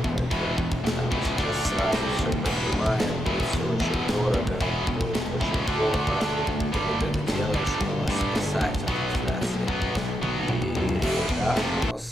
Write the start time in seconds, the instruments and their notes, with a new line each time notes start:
0.04 fingered electric bass E1, distorted electric guitar E2 B2, kick
0.18 kick
0.30 fingered electric bass E1, distorted electric guitar E2 B2 E3, kick, china
0.56 distorted electric guitar E2 B2, kick
0.72 kick
0.84 fingered electric bass E1, distorted electric guitar E2 B2, snare, china
1.11 fingered electric bass C#2, distorted electric guitar E2 B2 E3, kick
1.25 kick
1.38 fingered electric bass D2, distorted electric guitar D3 A3 D4, kick, china
1.65 fingered electric bass B1, distorted electric guitar D3 A3 D4, kick
1.79 kick
1.92 fingered electric bass C2, distorted electric guitar C3 G3 C4, snare, china
2.18 fingered electric bass D#2, distorted electric guitar C3 G3, kick
2.32 kick
2.45 fingered electric bass E1, distorted electric guitar E2 B2 E3, kick, china, crash
2.72 distorted electric guitar E2 B2, kick
2.86 kick
2.99 fingered electric bass E1, distorted electric guitar E2 B2, snare, china
3.25 distorted electric guitar E2 B2 E3, kick
3.40 kick
3.53 distorted electric guitar E2 B2, fingered electric bass E2, kick, china
3.80 distorted electric guitar E2 B2 E3, fingered electric bass E2, kick
3.94 kick
4.08 fingered electric bass E1, distorted electric guitar E2 B2, snare, china
4.34 fingered electric bass E1, distorted electric guitar E2 B2, kick
4.47 kick
4.61 fingered electric bass E1, distorted electric guitar E2 B2 E3, kick, china
4.87 distorted electric guitar E2 B2, kick
5.01 kick
5.14 fingered electric bass E1, distorted electric guitar E2 B2, snare, china
5.41 fingered electric bass C#2, distorted electric guitar E2 B2 E3, kick
5.54 kick
5.67 fingered electric bass D2, distorted electric guitar D3 A3 D4, kick, china
5.93 fingered electric bass D2, distorted electric guitar D3 A3 D4, kick
6.07 kick
6.20 fingered electric bass D2, distorted electric guitar D3 A3 D4, snare, china
6.46 fingered electric bass D2, distorted electric guitar D3 A3, kick
6.60 kick
6.72 fingered electric bass G1, distorted electric guitar G2 D3 G3, kick, china
7.00 distorted electric guitar G2 D3, kick
7.14 kick
7.27 fingered electric bass G1, distorted electric guitar G2 D3, snare, china
7.53 distorted electric guitar G2 D3 G3, kick
7.67 kick
7.81 fingered electric bass G2, distorted electric guitar G2 D3, kick, china
8.08 fingered electric bass G2, distorted electric guitar G2 D3 G3, kick
8.21 kick
8.34 fingered electric bass G1, distorted electric guitar G2 D3, snare, china
8.61 fingered electric bass G1, distorted electric guitar G2 D3, kick
8.75 kick
8.87 fingered electric bass B1, distorted electric guitar B2 F#3 B3, kick, china
9.14 distorted electric guitar B2 F#3, kick
9.28 kick
9.41 fingered electric bass B1, distorted electric guitar B2 F#3, snare, china
9.67 fingered electric bass F#2, distorted electric guitar B2 F#3 B3, kick
9.82 kick
9.94 fingered electric bass B1, distorted electric guitar B2 F#3, kick, snare
10.21 fingered electric bass B1, distorted electric guitar B2 F#3 B3, high tom
10.48 fingered electric bass B1, distorted electric guitar B2 F#3, mid tom
10.62 mid tom
10.75 fingered electric bass F#2, distorted electric guitar B2 F#3, floor tom
10.89 floor tom
11.02 fingered electric bass E1, distorted electric guitar E2 B2 E3, kick, crash
11.29 fingered electric bass E1, distorted electric guitar E2 B2, kick, crash
11.56 fingered electric bass F1, distorted electric guitar F2 C3 F3, snare, crash
11.82 fingered electric bass A1, distorted electric guitar A2 E3 A3, kick, crash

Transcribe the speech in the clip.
как бы, да, мы сейчас сразу все поднимаем, будет все очень дорого, вам будет очень плохо, но мы это делаем, чтобы вас спасать от инфляции. И да, оно,